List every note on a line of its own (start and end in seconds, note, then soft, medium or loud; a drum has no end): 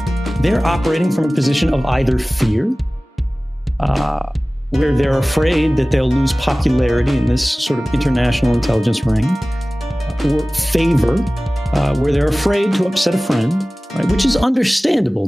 0.00 0.25 G#3 medium
0.00 0.45 A#3 medium
0.00 0.45 D4 medium
0.00 0.46 D4 medium
0.00 0.26 F4 medium
0.00 0.65 F4 medium
0.00 0.45 D5 medium
0.00 0.65 F5 medium
0.00 closed hi-hat medium
0.07 0.35 A#1 loud
0.07 1.04 F3 medium
0.07 1.43 A#3 medium
0.07 0.81 A#4 loud
0.07 1.43 A#4 loud
0.07 kick loud
0.07 closed hi-hat medium
0.17 closed hi-hat medium
0.26 1.24 G#3 medium
0.26 snare loud
0.26 clap medium
0.26 closed hi-hat medium
0.36 0.55 A#1 loud
0.36 kick loud
0.36 closed hi-hat medium
0.46 1.22 A#3 medium
0.46 3.26 D4 medium
0.46 2.30 D5 medium
0.46 closed hi-hat soft
0.50 closed hi-hat soft
0.55 0.74 A#1 loud
0.55 kick loud
0.55 closed hi-hat medium
0.60 closed hi-hat medium
0.65 0.82 D2 loud
0.65 0.82 A#2 loud
0.65 0.82 F3 loud
0.65 1.03 D4 loud
0.65 0.85 F4 medium
0.65 0.84 F5 medium
0.65 open hi-hat medium
0.75 0.84 A#1 loud
0.75 kick loud
0.75 closed hi-hat medium
0.84 1.63 F4 medium
0.84 3.38 F4 medium
0.84 1.03 G#4 medium
0.84 2.51 F5 medium
0.84 snare loud
0.84 clap medium
0.84 closed hi-hat medium
0.94 closed hi-hat medium
1.04 1.63 D4 medium
1.04 1.23 A#4 medium
1.04 closed hi-hat medium
1.14 closed hi-hat medium
1.23 1.62 A#3 loud
1.23 closed hi-hat soft
1.30 closed hi-hat medium
1.37 closed hi-hat medium
1.43 1.63 G#3 medium
1.43 4.65 A#3 medium
1.43 3.55 A#4 medium
1.43 closed hi-hat soft
1.50 closed hi-hat medium
1.56 closed hi-hat medium
1.63 1.91 D#1 loud
1.63 kick loud
1.92 2.10 D#1 loud
1.92 kick loud
2.11 2.30 D#1 loud
2.11 kick loud
2.31 2.52 D#1 loud
2.31 kick loud
2.40 snare loud
2.40 clap medium
2.50 2.59 F#2 loud
2.79 2.98 D#1 loud
2.79 kick medium
3.18 3.65 D#1 loud
3.18 kick loud
3.67 3.86 D#1 loud
3.67 kick loud
3.87 4.33 D#1 loud
3.87 kick loud
3.96 snare loud
3.96 clap medium
4.35 4.73 D#1 loud
4.35 kick medium
4.74 5.02 B1 loud
4.74 6.17 B3 medium
4.74 6.17 B4 medium
4.74 kick loud
5.03 5.22 B2 loud
5.03 kick medium
5.13 5.39 D4 medium
5.13 5.39 D5 medium
5.23 5.42 B1 loud
5.23 kick loud
5.33 5.53 D#4 medium
5.33 5.52 D#5 medium
5.42 5.89 B1 loud
5.42 kick loud
5.52 6.75 D#4 medium
5.52 6.75 D#5 medium
5.52 snare loud
5.52 clap medium
5.91 6.29 B1 loud
5.91 kick loud
6.11 6.36 A#3 medium
6.11 6.36 A#4 medium
6.30 6.58 B1 loud
6.30 7.72 B3 medium
6.30 7.72 B4 loud
6.30 kick loud
6.49 snare loud
6.49 clap medium
6.59 6.78 B1 loud
6.59 kick loud
6.69 6.95 D4 medium
6.69 6.95 D5 medium
6.79 6.97 B1 loud
6.79 kick loud
6.89 7.09 D#4 medium
6.89 7.08 D#5 medium
6.98 7.26 B1 loud
6.98 kick loud
7.08 8.31 D#4 medium
7.08 8.31 D#5 medium
7.08 snare loud
7.08 clap medium
7.27 7.47 B1 loud
7.27 kick medium
7.66 7.86 A#3 medium
7.66 7.86 A#4 medium
7.86 8.14 G#1 loud
7.86 9.23 A#3 medium
7.86 9.22 A#4 loud
7.86 kick loud
7.86 closed hi-hat medium
7.96 closed hi-hat medium
8.05 closed hi-hat medium
8.15 8.34 G#1 loud
8.15 kick loud
8.15 closed hi-hat medium
8.25 8.50 D4 medium
8.25 8.50 D5 medium
8.25 closed hi-hat medium
8.35 8.53 G#1 loud
8.35 kick loud
8.44 8.64 D#4 medium
8.44 8.63 D#5 medium
8.44 closed hi-hat medium
8.54 8.75 G#1 loud
8.54 kick loud
8.54 closed hi-hat medium
8.64 9.87 D#4 medium
8.64 9.87 D#5 medium
8.64 snare loud
8.64 clap medium
8.64 closed hi-hat medium
8.74 8.83 B2 loud
8.74 closed hi-hat medium
8.83 closed hi-hat medium
8.93 closed hi-hat medium
9.03 9.22 G#1 loud
9.03 kick medium
9.03 closed hi-hat soft
9.09 closed hi-hat medium
9.16 closed hi-hat medium
9.22 9.42 A#3 medium
9.22 9.41 A#4 medium
9.22 closed hi-hat medium
9.29 closed hi-hat medium
9.35 closed hi-hat medium
9.42 9.89 G#1 loud
9.42 10.79 A#3 medium
9.42 10.78 A#4 loud
9.42 kick loud
9.42 closed hi-hat medium
9.52 closed hi-hat medium
9.61 closed hi-hat medium
9.71 closed hi-hat medium
9.81 10.06 D4 medium
9.81 10.06 D5 medium
9.81 closed hi-hat medium
9.91 10.09 G#1 loud
9.91 kick loud
10.00 10.20 D#4 medium
10.00 10.19 D#5 medium
10.00 closed hi-hat medium
10.10 10.57 G#1 loud
10.10 kick loud
10.10 closed hi-hat medium
10.20 11.43 D#4 medium
10.20 11.43 D#5 medium
10.20 snare loud
10.20 clap medium
10.20 closed hi-hat medium
10.30 closed hi-hat medium
10.39 closed hi-hat medium
10.49 closed hi-hat medium
10.59 10.96 G#1 loud
10.59 kick loud
10.59 closed hi-hat soft
10.65 closed hi-hat medium
10.72 closed hi-hat medium
10.78 10.98 A#3 medium
10.78 10.97 A#4 medium
10.78 closed hi-hat medium
10.85 closed hi-hat medium
10.91 closed hi-hat medium
10.98 11.26 A#1 loud
10.98 12.34 A#3 medium
10.98 12.34 A#4 medium
10.98 kick loud
10.98 closed hi-hat medium
11.08 closed hi-hat medium
11.17 closed hi-hat medium
11.27 11.46 A#2 loud
11.27 kick loud
11.27 closed hi-hat medium
11.37 12.93 D4 medium
11.37 12.92 D5 medium
11.37 closed hi-hat medium
11.46 11.65 A#1 loud
11.46 kick loud
11.56 11.76 F4 medium
11.56 11.75 F5 medium
11.56 closed hi-hat medium
11.66 12.13 A#1 loud
11.66 kick loud
11.66 closed hi-hat medium
11.75 13.12 F4 medium
11.75 13.12 F5 medium
11.75 snare loud
11.75 clap medium
11.75 closed hi-hat medium
11.85 closed hi-hat medium
11.95 closed hi-hat medium
12.05 closed hi-hat medium
12.14 12.52 A#1 loud
12.14 kick loud
12.14 closed hi-hat soft
12.21 closed hi-hat medium
12.27 closed hi-hat medium
12.34 12.54 A#3 medium
12.34 12.53 A#4 medium
12.34 closed hi-hat medium
12.40 closed hi-hat medium
12.47 closed hi-hat medium
12.53 13.90 A#3 medium
12.53 13.90 A#4 loud
12.53 closed hi-hat medium
12.63 closed hi-hat medium
12.73 snare loud
12.73 clap medium
12.73 closed hi-hat medium
12.83 closed hi-hat medium
12.92 14.44 D4 medium
12.92 14.44 D5 medium
12.92 closed hi-hat soft
12.97 closed hi-hat soft
13.02 closed hi-hat soft
13.07 closed hi-hat soft
13.12 13.32 F4 medium
13.12 13.31 F5 medium
13.12 open hi-hat medium
13.22 closed hi-hat medium
13.31 14.44 F4 medium
13.31 14.44 F5 medium
13.31 snare loud
13.31 clap medium
13.31 closed hi-hat medium
13.41 closed hi-hat medium
13.51 closed hi-hat medium
13.60 closed hi-hat medium
13.70 closed hi-hat soft
13.77 closed hi-hat medium
13.83 closed hi-hat medium
13.90 14.10 A#3 medium
13.90 14.09 A#4 medium
13.90 closed hi-hat soft
13.96 closed hi-hat medium
14.03 closed hi-hat medium
14.09 14.37 D#1 loud
14.09 14.44 F#3 medium
14.09 14.44 A#3 medium
14.09 14.44 A#4 loud
14.09 kick loud
14.09 closed hi-hat medium
14.19 closed hi-hat medium
14.29 14.44 A#3 medium
14.29 closed hi-hat medium
14.38 14.44 D#1 loud
14.38 kick medium
14.38 closed hi-hat medium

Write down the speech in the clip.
they're operating from a position of either fear, uh, where they're afraid that they'll lose popularity in this sort of international intelligence ring, uh, or favor, uh, where they're afraid to upset a friend, right? Which is understandable.